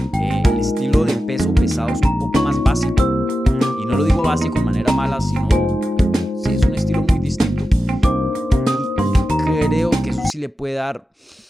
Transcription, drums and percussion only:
0.13 closed hi-hat
0.31 closed hi-hat
0.44 kick, closed hi-hat
0.62 closed hi-hat
0.76 closed hi-hat
0.93 kick, closed hi-hat
1.08 snare, closed hi-hat
1.40 closed hi-hat
1.57 kick, closed hi-hat
1.71 closed hi-hat
1.88 closed hi-hat
2.03 kick, closed hi-hat
2.20 closed hi-hat
2.35 snare, closed hi-hat
2.52 snare, closed hi-hat
2.66 kick, closed hi-hat
2.83 closed hi-hat
2.98 kick, closed hi-hat
3.30 closed hi-hat
3.46 kick, closed hi-hat
3.61 snare, closed hi-hat
3.93 open hi-hat
4.10 kick, snare, closed hi-hat
4.24 closed hi-hat
4.41 closed hi-hat
4.56 closed hi-hat
4.73 closed hi-hat
4.88 snare, closed hi-hat
5.05 snare
5.20 open hi-hat
5.36 closed hi-hat
5.51 kick, closed hi-hat
5.68 closed hi-hat
5.82 closed hi-hat
5.99 kick, closed hi-hat
6.14 snare, closed hi-hat
6.46 open hi-hat
6.63 kick, closed hi-hat
6.77 closed hi-hat
6.94 closed hi-hat
7.09 kick, closed hi-hat
7.26 closed hi-hat
7.40 snare, closed hi-hat
7.58 snare
7.72 kick, open hi-hat
7.89 closed hi-hat
8.03 kick, closed hi-hat
8.35 closed hi-hat
8.51 kick, closed hi-hat
8.66 snare, closed hi-hat
8.83 closed hi-hat
8.99 open hi-hat
9.15 kick, snare, closed hi-hat
9.29 closed hi-hat
9.62 closed hi-hat
9.78 closed hi-hat
9.92 snare, closed hi-hat
10.24 open hi-hat

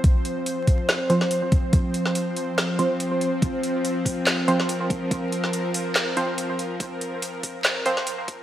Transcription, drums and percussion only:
0.04 kick, closed hi-hat
0.25 closed hi-hat
0.46 closed hi-hat
0.67 kick, closed hi-hat
0.89 snare, closed hi-hat
1.10 closed hi-hat
1.21 snare
1.31 closed hi-hat
1.52 kick, closed hi-hat
1.73 kick, closed hi-hat
1.94 closed hi-hat
2.06 snare
2.15 closed hi-hat
2.37 closed hi-hat
2.58 snare, closed hi-hat
2.79 closed hi-hat
3.00 closed hi-hat
3.21 closed hi-hat
3.42 kick, closed hi-hat
3.64 closed hi-hat
3.85 closed hi-hat
4.06 kick, open hi-hat
4.27 snare, clap, closed hi-hat
4.48 closed hi-hat
4.60 snare
4.69 closed hi-hat
4.90 kick, closed hi-hat
5.11 kick, closed hi-hat
5.32 closed hi-hat
5.44 snare
5.53 closed hi-hat
5.74 open hi-hat
5.96 snare, clap, closed hi-hat
6.17 closed hi-hat
6.38 closed hi-hat
6.59 closed hi-hat
6.80 kick, closed hi-hat
7.01 closed hi-hat
7.22 closed hi-hat
7.43 kick, open hi-hat
7.65 snare, clap, closed hi-hat
7.86 closed hi-hat
7.97 snare
8.07 closed hi-hat
8.28 kick, closed hi-hat

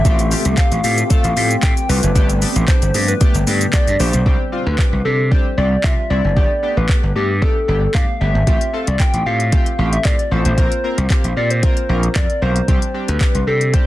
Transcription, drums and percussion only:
0.05 kick, closed hi-hat, shaker
0.19 closed hi-hat, shaker
0.31 open hi-hat, shaker
0.45 closed hi-hat, shaker
0.58 kick, clap, closed hi-hat, shaker
0.72 closed hi-hat, shaker
0.84 open hi-hat, shaker
0.98 closed hi-hat, shaker
1.10 kick, closed hi-hat, shaker
1.24 closed hi-hat, shaker
1.37 open hi-hat, shaker
1.51 closed hi-hat, shaker
1.63 kick, clap, closed hi-hat, shaker
1.77 closed hi-hat, shaker
1.89 open hi-hat, shaker
2.03 closed hi-hat, shaker
2.16 kick, closed hi-hat, shaker
2.29 closed hi-hat, shaker
2.42 open hi-hat, shaker
2.56 closed hi-hat, shaker
2.68 kick, clap, closed hi-hat, shaker
2.82 closed hi-hat, shaker
2.94 open hi-hat, shaker
3.08 closed hi-hat, shaker
3.21 kick, closed hi-hat, shaker
3.35 closed hi-hat, shaker
3.47 open hi-hat, shaker
3.61 closed hi-hat, shaker
3.73 kick, clap, closed hi-hat, shaker
3.88 closed hi-hat, shaker
4.00 open hi-hat, shaker
4.13 closed hi-hat, shaker
4.26 kick
4.79 kick, clap
5.32 kick
5.84 kick, clap
6.37 kick
6.89 kick, clap
7.42 kick
7.95 kick, clap
8.47 kick, closed hi-hat
8.61 closed hi-hat
8.87 closed hi-hat
9.00 kick, clap, closed hi-hat
9.14 closed hi-hat
9.40 closed hi-hat
9.52 kick, closed hi-hat
9.66 closed hi-hat
9.93 closed hi-hat
10.05 kick, clap, closed hi-hat
10.19 closed hi-hat
10.45 closed hi-hat
10.58 kick, closed hi-hat
10.72 closed hi-hat
10.98 closed hi-hat
11.10 kick, clap, closed hi-hat
11.24 closed hi-hat
11.50 closed hi-hat
11.63 kick, closed hi-hat
11.77 closed hi-hat
12.03 closed hi-hat
12.15 kick, clap, closed hi-hat
12.30 closed hi-hat
12.56 closed hi-hat
12.68 kick, closed hi-hat
12.82 closed hi-hat
13.08 closed hi-hat
13.21 kick, clap, closed hi-hat
13.35 closed hi-hat
13.61 closed hi-hat
13.74 kick, closed hi-hat

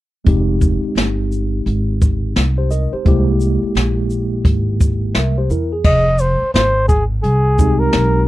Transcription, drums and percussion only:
0.26 kick, closed hi-hat
0.61 kick, shaker
0.96 snare, closed hi-hat
1.32 shaker
1.67 closed hi-hat
2.02 kick, shaker
2.36 snare, closed hi-hat
2.71 closed hi-hat, shaker
3.05 kick, closed hi-hat
3.40 shaker
3.75 snare, closed hi-hat
4.10 shaker
4.45 kick, closed hi-hat
4.81 kick, shaker
5.14 snare, closed hi-hat
5.50 shaker
5.84 kick, crash
6.18 closed hi-hat, shaker
6.54 snare, closed hi-hat
6.89 kick, shaker
7.24 closed hi-hat
7.59 kick, shaker
7.93 snare, closed hi-hat

